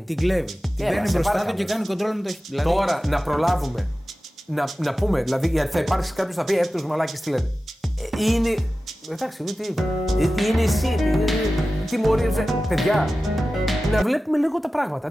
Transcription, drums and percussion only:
0.18 kick loud
0.18 shaker soft
0.48 shaker medium
0.64 kick medium
0.64 shaker soft
0.79 shaker soft
0.94 frame drum medium
1.08 kick loud
1.08 frame drum medium
1.08 shaker medium
1.24 shaker soft
1.39 shaker soft
1.69 shaker medium
1.85 shaker soft
1.99 shaker soft
2.29 shaker medium
2.45 shaker soft
2.58 kick loud
2.58 shaker soft
2.88 shaker medium
3.04 kick loud
3.04 shaker soft
3.18 shaker soft
3.33 frame drum medium
3.47 kick loud
3.47 frame drum medium
3.47 shaker medium
3.64 shaker soft
3.78 kick medium
3.78 shaker soft
4.08 shaker medium
4.24 shaker soft
4.38 shaker soft
4.68 shaker medium
4.84 shaker soft
4.98 kick loud
4.98 shaker soft
5.28 shaker medium
5.44 kick loud
5.44 shaker soft
5.58 shaker soft
5.74 frame drum medium
5.87 kick loud
5.87 frame drum medium
5.87 shaker medium
6.04 shaker soft
6.18 shaker soft
6.48 shaker medium
6.64 shaker soft
6.78 shaker soft
7.08 shaker medium
7.24 shaker soft
7.38 kick loud
7.38 shaker soft
7.68 shaker medium
7.84 kick medium
7.84 shaker soft
7.98 shaker soft
8.13 frame drum medium
8.28 kick loud
8.28 frame drum medium
8.28 shaker medium
8.44 shaker soft
8.58 kick medium
8.58 shaker soft
8.88 shaker medium
9.04 shaker soft
9.18 shaker soft
9.48 shaker medium
9.64 shaker soft
9.78 kick loud
9.78 low conga medium
9.78 shaker soft
10.08 shaker medium
10.24 kick medium
10.24 low conga medium
10.24 shaker soft
10.38 snare medium
10.38 shaker soft
10.54 frame drum medium
10.67 kick loud
10.67 frame drum medium
10.67 low conga medium
10.67 shaker medium
10.84 shaker soft
10.98 shaker soft
11.14 low conga medium
11.28 snare medium
11.28 shaker medium
11.44 shaker soft
11.58 low conga medium
11.58 shaker soft
11.88 shaker medium
12.04 low conga medium
12.04 shaker soft
12.18 kick loud
12.18 shaker soft
12.48 low conga medium
12.48 shaker medium
12.64 kick medium
12.64 shaker soft
12.78 snare medium
12.78 shaker soft
12.94 low conga medium
12.94 frame drum medium
13.08 kick medium
13.08 frame drum medium
13.08 shaker medium
13.24 shaker soft
13.38 kick medium
13.38 low conga medium
13.38 shaker soft
13.68 snare medium
13.68 shaker medium
13.84 low conga medium
13.84 shaker soft
13.98 shaker soft

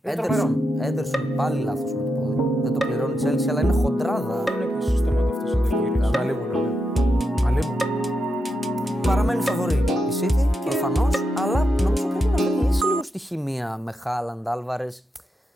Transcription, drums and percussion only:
1.14 cross-stick medium
2.81 cross-stick loud
3.63 kick loud
4.47 cross-stick medium
4.88 kick medium
5.12 kick medium
5.54 kick medium
5.95 kick medium
6.14 cross-stick loud
6.96 kick loud
6.96 closed hi-hat medium
7.21 closed hi-hat soft
7.38 kick medium
7.38 closed hi-hat medium
7.62 closed hi-hat soft
7.80 cross-stick medium
7.80 closed hi-hat medium
8.04 closed hi-hat soft
8.45 closed hi-hat medium
8.63 closed hi-hat medium
8.87 closed hi-hat soft
9.04 kick medium
9.04 closed hi-hat medium
9.46 cross-stick loud
9.46 closed hi-hat medium
9.70 kick medium
9.70 closed hi-hat soft
9.88 closed hi-hat soft
10.30 kick loud
10.30 closed hi-hat medium
10.54 closed hi-hat soft
10.72 closed hi-hat medium
10.96 kick medium
10.96 closed hi-hat soft
11.13 cross-stick medium
11.13 closed hi-hat medium
11.37 closed hi-hat medium
11.55 kick medium
11.79 kick medium
11.79 closed hi-hat soft
11.97 closed hi-hat medium
12.21 kick medium
12.21 closed hi-hat soft
12.38 closed hi-hat medium
12.62 kick medium

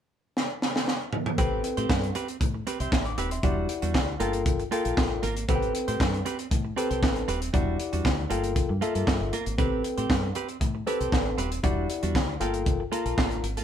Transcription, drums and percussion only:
0.37 snare medium
0.62 snare medium
0.76 snare medium
0.88 snare medium
1.13 mid tom medium
1.26 mid tom loud
1.38 kick loud
1.38 closed hi-hat medium
1.64 closed hi-hat medium
1.77 closed hi-hat medium
1.90 kick loud
1.90 snare loud
1.90 clap medium
2.04 closed hi-hat soft
2.15 closed hi-hat medium
2.28 closed hi-hat soft
2.41 kick loud
2.41 closed hi-hat medium
2.67 closed hi-hat medium
2.80 closed hi-hat soft
2.92 kick loud
2.92 snare loud
2.92 clap medium
3.05 closed hi-hat soft
3.18 closed hi-hat medium
3.31 closed hi-hat medium
3.43 kick loud
3.43 closed hi-hat medium
3.69 closed hi-hat medium
3.82 closed hi-hat medium
3.95 kick loud
3.95 snare loud
3.95 clap medium
4.20 closed hi-hat medium
4.33 closed hi-hat soft
4.46 kick loud
4.46 closed hi-hat medium
4.60 closed hi-hat soft
4.72 closed hi-hat medium
4.85 closed hi-hat soft
4.97 kick loud
4.97 snare loud
4.97 clap medium
5.23 closed hi-hat medium
5.37 closed hi-hat medium
5.49 kick loud
5.49 closed hi-hat medium
5.62 closed hi-hat soft
5.75 closed hi-hat medium
5.88 closed hi-hat medium
6.00 kick loud
6.00 snare loud
6.00 clap medium
6.14 closed hi-hat soft
6.26 closed hi-hat medium
6.39 closed hi-hat soft
6.51 kick loud
6.51 closed hi-hat medium
6.78 closed hi-hat medium
6.91 closed hi-hat soft
7.03 kick loud
7.03 snare loud
7.03 clap medium
7.16 closed hi-hat soft
7.28 closed hi-hat medium
7.42 closed hi-hat medium
7.54 kick loud
7.54 closed hi-hat medium
7.80 closed hi-hat medium
7.93 closed hi-hat soft
8.05 kick loud
8.05 snare loud
8.05 clap medium
8.31 closed hi-hat medium
8.44 closed hi-hat soft
8.56 kick medium
8.56 closed hi-hat medium
8.82 closed hi-hat medium
8.95 closed hi-hat soft
9.07 kick loud
9.07 snare loud
9.07 clap medium
9.33 closed hi-hat medium
9.46 closed hi-hat medium
9.58 kick loud
9.58 closed hi-hat medium
9.84 closed hi-hat medium
9.98 closed hi-hat medium
10.10 kick loud
10.10 snare loud
10.10 clap medium
10.35 closed hi-hat medium
10.49 closed hi-hat soft
10.61 kick medium
10.61 closed hi-hat medium
10.87 closed hi-hat medium
11.01 closed hi-hat soft
11.12 kick loud
11.12 snare loud
11.12 clap medium
11.38 closed hi-hat medium
11.52 closed hi-hat medium
11.64 kick loud
11.64 closed hi-hat medium
11.90 closed hi-hat medium
12.03 closed hi-hat soft
12.15 kick loud
12.15 snare loud
12.15 clap medium
12.41 closed hi-hat medium
12.54 closed hi-hat soft
12.66 kick loud
12.66 closed hi-hat medium
12.93 closed hi-hat medium
13.06 closed hi-hat soft
13.18 kick loud
13.18 snare loud
13.18 clap medium
13.31 closed hi-hat soft
13.44 closed hi-hat medium
13.57 closed hi-hat medium

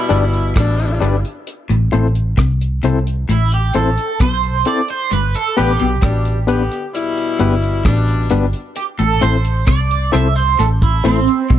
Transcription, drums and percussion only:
0.10 closed hi-hat medium
0.34 closed hi-hat soft
0.56 kick loud
0.56 cross-stick loud
0.56 closed hi-hat medium
0.80 closed hi-hat soft
1.02 closed hi-hat medium
1.25 closed hi-hat medium
1.47 closed hi-hat medium
1.70 closed hi-hat medium
1.93 closed hi-hat medium
2.15 closed hi-hat medium
2.38 kick loud
2.38 cross-stick loud
2.38 closed hi-hat medium
2.61 closed hi-hat medium
2.83 closed hi-hat medium
3.07 closed hi-hat medium
3.29 closed hi-hat medium
3.52 closed hi-hat medium
3.74 closed hi-hat medium
3.98 closed hi-hat soft
4.20 kick loud
4.20 cross-stick medium
4.20 closed hi-hat medium
4.43 closed hi-hat soft
4.65 closed hi-hat medium
4.88 closed hi-hat medium
5.11 closed hi-hat medium
5.35 closed hi-hat medium
5.57 closed hi-hat medium
5.80 closed hi-hat medium
6.02 kick loud
6.02 cross-stick loud
6.02 closed hi-hat medium
6.25 closed hi-hat medium
6.48 closed hi-hat medium
6.71 closed hi-hat medium
6.95 closed hi-hat loud
7.17 closed hi-hat medium
7.39 closed hi-hat medium
7.63 closed hi-hat soft
7.85 kick loud
7.85 cross-stick loud
7.85 closed hi-hat medium
8.08 closed hi-hat soft
8.30 closed hi-hat medium
8.53 closed hi-hat medium
8.76 closed hi-hat medium
8.99 closed hi-hat medium
9.22 closed hi-hat medium
9.45 closed hi-hat medium
9.67 kick loud
9.67 cross-stick loud
9.67 closed hi-hat medium
9.91 closed hi-hat medium
10.13 cross-stick medium
10.13 closed hi-hat medium
10.37 closed hi-hat medium
10.60 closed hi-hat medium
10.82 kick medium
10.82 closed hi-hat medium
11.05 closed hi-hat medium
11.28 closed hi-hat soft
11.50 kick loud

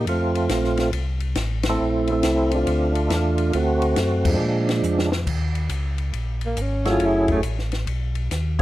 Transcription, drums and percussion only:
0.07 ride medium
0.35 ride soft
0.49 snare medium
0.49 hi-hat pedal medium
0.49 ride medium
0.64 snare soft
0.77 snare soft
0.77 ride soft
0.93 ride medium
1.20 ride soft
1.35 snare medium
1.35 hi-hat pedal medium
1.35 ride medium
1.63 snare medium
1.63 ride medium
2.07 ride soft
2.23 snare medium
2.23 hi-hat pedal medium
2.23 ride medium
2.51 ride medium
2.67 ride medium
2.95 ride soft
3.10 snare medium
3.10 hi-hat pedal medium
3.10 ride medium
3.38 ride medium
3.53 ride medium
3.82 ride soft
3.96 snare medium
3.96 hi-hat pedal soft
3.96 ride medium
4.25 kick medium
4.25 crash medium
4.69 snare medium
4.69 ride soft
4.83 hi-hat pedal medium
4.99 snare medium
5.12 snare medium
5.27 kick medium
5.27 crash medium
5.55 ride soft
5.69 hi-hat pedal soft
5.69 ride medium
5.98 ride soft
6.13 ride medium
6.41 ride soft
6.57 hi-hat pedal medium
6.57 ride medium
6.85 snare soft
6.85 ride soft
7.00 ride medium
7.28 kick medium
7.28 ride soft
7.43 hi-hat pedal medium
7.43 ride medium
7.59 snare soft
7.72 snare soft
7.72 ride soft
7.87 ride medium
8.15 ride soft
8.31 snare soft
8.31 hi-hat pedal medium
8.31 ride medium

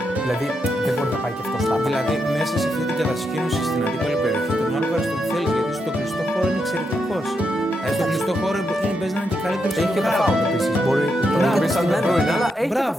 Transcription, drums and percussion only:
0.00 bodhran medium
0.09 bodhran soft
0.16 bodhran medium
0.34 bodhran medium
0.50 bodhran soft
0.64 bodhran medium
0.98 bodhran medium
1.06 bodhran soft
1.12 bodhran medium
1.45 bodhran soft
1.60 bodhran medium
1.78 bodhran soft
1.93 bodhran medium
2.08 bodhran medium
2.26 bodhran soft
2.41 bodhran medium
2.56 bodhran medium
2.74 bodhran soft
2.89 bodhran medium
3.05 bodhran medium
3.23 bodhran soft
3.38 bodhran medium
3.52 bodhran medium
3.71 bodhran soft
3.87 bodhran medium
4.01 bodhran medium
4.19 bodhran soft
4.35 bodhran medium
4.50 bodhran medium
4.68 bodhran soft
4.83 bodhran medium
4.98 bodhran medium
5.16 bodhran soft
5.30 bodhran medium
5.47 bodhran medium
5.94 bodhran medium
6.13 bodhran soft
6.28 bodhran medium
6.43 bodhran medium
6.61 bodhran soft
6.77 bodhran medium
6.92 bodhran medium
7.10 bodhran soft
7.25 bodhran soft
7.40 bodhran medium
7.58 bodhran soft
7.73 bodhran medium
7.88 bodhran medium
8.06 bodhran soft
8.21 bodhran medium
8.35 bodhran medium
8.54 bodhran soft
8.68 bodhran medium
8.84 bodhran medium
9.02 bodhran soft
9.16 bodhran medium
9.31 bodhran medium
9.50 bodhran soft
9.79 bodhran medium
10.12 bodhran medium
10.28 bodhran medium
10.45 bodhran medium
10.75 bodhran loud
11.08 bodhran medium
11.23 bodhran medium
11.41 bodhran medium
11.70 bodhran medium
12.03 bodhran medium
12.18 bodhran medium
12.35 bodhran medium

